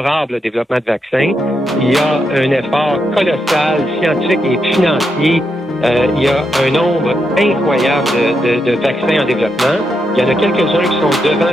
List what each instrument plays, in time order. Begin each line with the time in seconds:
1.19 analog synth pad F3 A#3 C#4 G#4 C#5, supersaw synth G#3 C#4 F4 A#4 C#5
1.37 felt piano C#3 C#4 F4 A#4 D#5
1.67 felt piano C#3 C#4 F4 A#4 D#5, clap
1.95 felt piano C#3 A#4, supersaw synth G#3 C#4 A#4, clap
2.15 supersaw synth G#3 C#4 F4 A#4 C#5
2.24 felt piano C#3 C#4 F4 A#4 D#5
2.53 analog synth pad F3 D#4 C5
2.62 felt piano G#3 D#4 F4 A#4 D#5
2.90 felt piano G#3 D#4 F4 A#4 C5, supersaw synth G#3 D#4 F4 A#4 C5
3.01 supersaw synth G#3 D#4 F4 A#4 C5
3.19 felt piano G#3 D#4 F4 A#4 C5
3.47 felt piano G#3 D#4 F4 A#4 C5, clap
3.67 supersaw synth G#3 D#4 F4 A#4 C5
3.77 felt piano G#3 D#4 F4 A#4 F5
3.97 supersaw synth G#3 D#4 F4 A#4 C5
4.15 felt piano F3 F4 G4 G#4 F5
4.25 analog synth pad F3 G#3 G4, supersaw synth G#3 D#4 F4 G4 C5
4.43 felt piano F3 F4 G4 G#4 D#5
4.72 felt piano F3 F4 G4 G#4 D#5, clap
5.00 felt piano F3 F4 G4 G#4 D#5, supersaw synth G#3 D#4 F4 G4 C5, clap
5.20 supersaw synth G#3 D#4 F4 G4 A#4
5.30 felt piano F3 F4 G4 G#4 G5
5.59 analog synth pad D#2 A#3 G#4 C5
5.68 felt piano D#3 D#4 F4 G#4 A#4 D#5
5.96 felt piano D#3 D#4 F4 G#4 A#4 C5, supersaw synth G#3 D#4 F4 A#4 C5
6.07 supersaw synth G#3 D#4 F4 A#4 C5
6.25 felt piano D#3 D#4 F4 G#4 A#4 C5, clap
6.53 felt piano D#3 D#4 F4 G#4 A#4 C5, clap
6.72 felt piano D#3 D#4 F4 G#4 A#4 D#5, supersaw synth G#3 D#4 F4 A#4 C5
7.02 felt piano D#3 D#4 F4 G#4 A#4 D#5, supersaw synth G#3 D#4 F4 A#4 C5
7.31 supersaw synth G#3 C#4 F4 A#4 C#5, analog synth pad C#4 C#5
7.49 felt piano C#3 C#4 F4 A#4 D#5
7.78 felt piano C#3 C#4 F4 A#4 D#5, clap
8.06 felt piano C#3 C#4 F4 A#4 D#5, supersaw synth G#3 C#4 F4 A#4 C#5, clap
8.26 supersaw synth G#3 C#4 F4 A#4 C#5
8.35 felt piano C#3 C#4 F4 A#4 D#5
8.64 analog synth pad D#4 C5
8.74 felt piano G#3 D#4 F4 A#4 D#5
9.02 felt piano G#3 D#4 F4 A#4 C5, supersaw synth G#3 D#4 F4 A#4 C5
9.13 supersaw synth G#3 D#4 F4 A#4 C5
9.31 felt piano G#3 D#4 F4 A#4 C5
9.59 felt piano G#3 D#4 F4 A#4 C5, clap
9.79 supersaw synth G#3 D#4 F4 A#4 C5
9.88 felt piano G#3 D#4 F4 A#4 F5
10.08 supersaw synth G#3 D#4 F4 A#4 C5
10.26 felt piano F3 F4 G4 G#4 F5
10.36 analog synth pad F3 G#3 G4, supersaw synth G#3 D#4 F4 G4 C5
10.54 felt piano F3 F4 G4 G#4 D#5
10.84 felt piano F3 F4 G4 G#4 D#5, clap
11.12 felt piano F3 F4 G4 G#4 D#5, supersaw synth G#3 D#4 F4 G4 C5, clap
11.32 supersaw synth G#3 D#4 F4 G4 A#4
11.41 felt piano F3 F4 G4 G#4 G5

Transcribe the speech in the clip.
rare le développement de vaccins il y a un effort colossal, scientifique et financier. Euh, il y a un nombre incroyable de, vaccins en développement. Il y en a quelques-uns qui sont devant